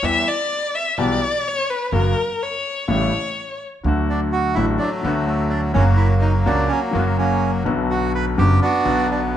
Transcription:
0.03 E2 E3 G3 B3 G4 E5
0.28 D5
0.75 E5
0.98 B1 B2 E3 G3 B3 G4 D5
1.48 C#5
1.70 B4
1.92 F#1 F#2 C#3 F#3 A#3 F#4 A#4
2.43 C#5
2.88 A1 A2 C#3 G3 A3 E4 C#5
3.84 D2 D3 F#3 A3
3.88 F#4
4.10 D4
4.32 F#4
4.54 A1 A2 D3 F#3 A3 E4 F#4
4.79 F#3 A3 D4
5.03 D2 D3 F#3 A3 B3 F#4
5.27 A3
5.50 D4
5.73 F#1 F#2 C#3 F#3 A#3 C#4 F#4
5.96 E4
6.21 D#4
6.46 C#2 C#3 F#3 A#3 D4 F#4
6.69 F#3 A#3 C#4
6.91 F#2 C#3 F#3 A#3 B3 F#4
6.95 F#1
7.18 F#3 A#3 C#4
7.64 B1 B2 D3 F#3 B3 F#4
7.90 F#4
8.15 B4
8.37 F#1 F#2 D3 F#3 B3 F#4 G4
8.62 B3 D4 F#4
8.84 B1 B2 D3 F#3 B3 F#4
9.11 D4

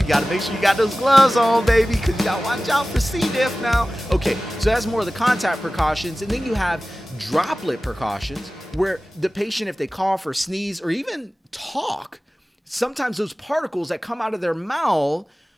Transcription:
0.01 kick
0.13 snare, closed hi-hat, tambourine
0.39 closed hi-hat
0.65 closed hi-hat
0.91 closed hi-hat
1.17 snare, closed hi-hat, tambourine
1.30 closed hi-hat
1.43 closed hi-hat
1.55 closed hi-hat
1.67 kick, closed hi-hat
1.81 closed hi-hat
1.94 kick, closed hi-hat
2.06 kick, closed hi-hat
2.19 snare, closed hi-hat, tambourine
2.32 closed hi-hat
2.45 closed hi-hat
2.58 closed hi-hat
2.70 closed hi-hat
2.84 closed hi-hat
2.96 kick, closed hi-hat
3.22 snare, closed hi-hat, tambourine
3.35 closed hi-hat
3.47 closed hi-hat
3.73 kick, closed hi-hat
3.99 closed hi-hat
4.12 kick
4.25 snare, closed hi-hat
4.50 closed hi-hat
4.63 kick
4.76 closed hi-hat
5.02 closed hi-hat
5.26 snare, closed hi-hat
5.53 closed hi-hat
5.79 kick, closed hi-hat
6.04 closed hi-hat
6.30 kick, snare, closed hi-hat
6.55 kick, closed hi-hat
6.81 closed hi-hat
7.07 closed hi-hat
7.32 snare, closed hi-hat
7.58 snare, closed hi-hat
7.83 kick, closed hi-hat
8.10 closed hi-hat
8.22 kick
8.35 snare, closed hi-hat
8.61 closed hi-hat
8.74 kick
8.86 closed hi-hat
9.12 closed hi-hat
9.38 snare, closed hi-hat
9.62 closed hi-hat
9.88 kick, closed hi-hat
10.14 closed hi-hat
10.40 kick, snare, closed hi-hat
10.66 kick, closed hi-hat
10.93 closed hi-hat
11.18 closed hi-hat
11.44 snare, closed hi-hat
11.70 closed hi-hat

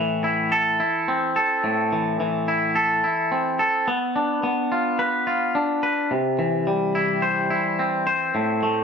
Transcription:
Already playing: A2 E3
0.24 E4
0.52 A4
0.80 E4
1.08 C4
1.36 A4
1.64 A2
1.92 E3
2.20 E3
2.48 E4
2.75 A4
3.04 E4
3.32 C4
3.59 A4
3.88 B3
4.16 D4
4.43 B3
4.72 F4
4.99 B4
5.27 F4
5.55 D4
5.83 B4
6.11 C3
6.39 E3
6.67 G3
6.95 E4
7.22 C5
7.50 E4
7.79 C4
8.07 C5
8.35 A2
8.63 A3

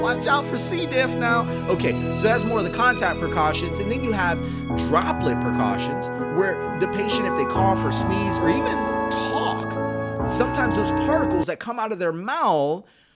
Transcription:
Already playing: E1 E2 G#3 D#4 B4 G#5
0.28 E4 G#4 G#5
0.79 B4
1.28 B3
1.77 B2 E6
2.28 G#3
2.74 B4 D#6
3.22 C#4 G#4 C#6
3.72 B4
4.22 B3
4.70 E2 B3 B4 G#5
5.19 B2
5.70 B3 B4
6.18 B3 G#4 B4 G#5
6.67 G#3
7.11 B3 F#4 B4
7.55 A1 E4 C#5 A5
7.98 E2
8.43 C#4 A4
8.86 C#4 A4
9.31 A3
9.76 C#4 A4
10.20 B1 D#4 C#5 A5
10.65 F#2
11.09 C#4 C#5

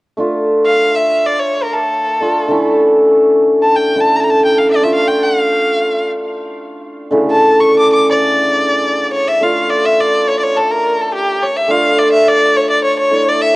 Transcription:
0.17 A3 D4 F4
0.66 F5
0.95 E5
1.26 D5
1.40 C#5
1.63 A#4
1.74 A4
2.21 A3 D4 F4
2.48 D3 A3 C#4 E4
3.63 A5
3.76 G5
3.95 D3 A3 C#4 E4
4.01 A5
4.16 A#5
4.20 A5 A#5
4.30 A5
4.45 G5
4.58 F5
4.71 D5
4.81 A3 D4 F4 E5
4.94 F5
5.08 G5
5.23 F5
7.11 C#3 D3 A3 E4
7.32 A5
7.61 C#6
7.79 D6
7.93 D6
8.11 D5
9.13 C#5
9.28 E5
9.40 A3 D4 F4 F5
9.70 D5
9.85 E5
10.00 D5
10.28 C#5
10.39 D5
10.43 C#5
10.57 A4
10.71 A#4
11.01 A4
11.14 G4
11.43 C#5
11.56 E5
11.68 A3 D4 F4 F5
11.99 D5
12.12 E5
12.28 D5
12.57 C#5
12.70 D5
12.84 C#5
12.99 C#5
13.11 A3 D4 E4
13.29 D5
13.42 E5

